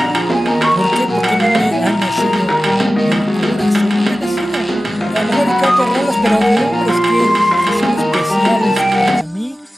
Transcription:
Already playing: A#1 A#5
0.00 D3 D4 D5, long guiro
0.14 F3 F4 G#4, high conga, high timbale
0.29 D#2 G#5, low bongo, high conga, low timbale, short guiro
0.45 D#3 D#4 D#5 A#5, low bongo, high conga, high timbale, short guiro
0.61 D#3 D#4 D#5 C#6, high bongo, high conga, high timbale, long guiro
0.77 F#3 F#4 A#4 A#5, high bongo, high conga
0.92 high bongo, high conga, high timbale, low timbale, short guiro
1.08 A#1 F#3 F#4 A#4 G#5, high bongo, short guiro
1.23 F#5, high bongo, high conga, low conga, high timbale, long guiro
1.39 F#3 F#4 A#4 F5, high bongo, high conga, low conga, high timbale
1.55 A#1 F#5, high bongo, low bongo, high conga, high timbale, low timbale, short guiro
1.70 E3 E4 E5 G#5, high conga, short guiro
1.86 E3 E4 E5 A#5, high bongo, high conga, high timbale, long guiro
2.02 high bongo, high conga, high timbale
2.17 G#3 G#4 A#4, high bongo, high conga, low timbale, short guiro
2.33 D#2, high bongo, high timbale, short guiro
2.49 D#3 D#4 D#5, high bongo, high conga, long guiro
2.64 A#1 G3 G4 A#4, high bongo, high conga, high timbale
2.80 G#1, high bongo, low bongo, high conga, high timbale, low timbale, short guiro
2.96 D#3 D#4 D#5, high conga, short guiro
3.11 D#3 D#4 D#5, high bongo, high conga, high timbale, long guiro
3.27 F#3 F#4 G#4, high bongo
3.43 high bongo, high conga, high timbale, low timbale, short guiro
3.59 G#2 F#3 F#4 G#4, high bongo, high conga, short guiro
3.74 high bongo, high conga, low conga, high timbale, long guiro
3.90 F#3 F#4 G#4, high bongo, high conga, low conga, high timbale
4.05 C#2, high bongo, low bongo, high conga, high timbale, low timbale, short guiro
4.22 F3 F4 F5, high conga, short guiro
4.37 F3 F4 F5, high bongo, high timbale, long guiro
4.53 high bongo, high conga, high timbale
4.69 G#3 G#4 B4, high bongo, high conga, low timbale, short guiro
4.84 G#1, high bongo, high timbale, short guiro
5.00 F3 F4 F5, high bongo, long guiro
5.16 G#1 G#3 G#4 B4, high bongo, high timbale
5.32 F#1 A#5, high bongo, low bongo, high conga, high timbale, low timbale, short guiro
5.47 F#3 F#4 F#5 B5, high conga, short guiro
5.63 F#3 F#4 D#6, high bongo, high conga, high timbale, long guiro
5.79 A#3 F#4 C#5 B5, high bongo
5.95 high bongo, high conga, high timbale, low timbale, short guiro
6.08 C#2 A#3 A#4 C#5 A#5, high bongo, high conga, short guiro
6.24 G#5, high bongo, high conga, low conga, high timbale, long guiro
6.41 A#3 A#4 C#5 F#5, high bongo, high conga, high timbale
6.56 A#1 G#5, high bongo, low bongo, high conga, high timbale, low timbale, short guiro
6.72 F3 F4 F5 A#5, high conga, short guiro
6.88 F3 F4 F5 C6, high bongo, high conga, high timbale, long guiro
7.04 high bongo, high timbale
7.19 G#3 G#4 A#4, high bongo, high conga, low timbale, short guiro
7.35 F2, high bongo, high timbale, short guiro
7.51 F3 F4 F5, high bongo, high conga, long guiro
7.67 F2 G#3 G#4 A#4, high bongo, high conga, high timbale
7.82 D#2 G#5, high bongo, low bongo, high conga, high timbale, low timbale, short guiro
7.97 D#3 D#4 D#5 A#5, high conga, short guiro
8.13 D#3 D#4 D#5 D6, high bongo, high conga, high timbale, long guiro
8.30 G3 G4 A#4 A#5, high bongo, high conga
8.45 high bongo, high conga, high timbale, low timbale, short guiro
8.61 C2 G3 G4 A#4 A5, high bongo, high conga, short guiro
8.76 G5, high bongo, high conga, low conga, high timbale, long guiro
8.92 G3 G4 A#4 F#5, high bongo, high conga, high timbale
9.08 F2, high bongo, low bongo, high conga, high timbale, low timbale, short guiro

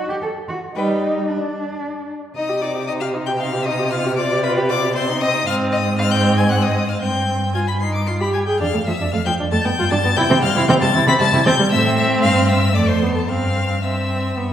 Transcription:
0.09 G4
0.22 A4
0.48 F#4
0.75 G3 D#4 B4 G5
1.29 D4
2.35 C3 D#4 D#5 D#6
2.49 G4
2.62 D#4 D5 D6
2.75 G4
2.87 D#4 D#5 D#6
3.00 G4 F5 F6
3.14 D#4
3.26 G4 G5 G6
3.38 D#4 F5 F6
3.53 G4
3.65 D#4 D#5 D#6
3.79 G4
3.90 F4 F5 F6
4.06 G4
4.17 F4 D5 D6
4.32 G4
4.43 F4 B4 B5
4.58 G4
4.69 F4 D5 D6
4.84 G4
4.95 C4 C5 C6
5.09 D#4
5.21 C4 D#5 D#6
5.34 D#4
5.47 G#2 C4 F5 F6
5.72 D#5 D#6
5.98 C4 F5 F6
6.11 G5 G6
6.37 G#5 G#6
6.49 C4 F#5 F#6
6.62 D#5 D#6
6.89 F5 F6
7.02 G2 C4 G5 G6
7.54 F4 G#5 G#6
7.67 B5 B6
7.81 D#4 C6 C7
7.94 D6 D7
8.06 F4 C6 C7
8.21 G4 B5 B6
8.33 G#5 G#6
8.47 G#4 G5 G6
8.60 F2 D4 F5 F6
8.73 F2 A3
8.86 F2 F3 E5 E6
9.00 F2 D4
9.12 F2 A3 F5 F6
9.26 F2 F3 G5 G6
9.39 F2 D4
9.52 F2 A3 A5 A6
9.64 G2 B3 G5 G6
9.78 G2 F4
9.90 G2 D4 A5 A6
10.04 G2 B3
10.17 C3 E4 G5 G6
10.30 C3 C4
10.43 C3 G3 F5 F6
10.55 C3 E4
10.68 C3 C4 G5 G6
10.81 C3 G3 A5 A6
10.94 C3 E4
11.07 C3 C4 B5 B6
11.20 C3 G3 A5 A6
11.32 C3 E4
11.46 C3 C4 G5 G6
11.58 C3 G3
11.71 A2 C4 E5 E6
11.97 E5 E6
12.23 G2 F5 F6
12.48 E5 E6
12.74 F2 A3 D5 D6
12.88 C5 C6
13.03 B3
13.15 A4 A5
13.28 G2 C4 F5 F6
13.83 C4 E5 E6
14.37 G2 B3

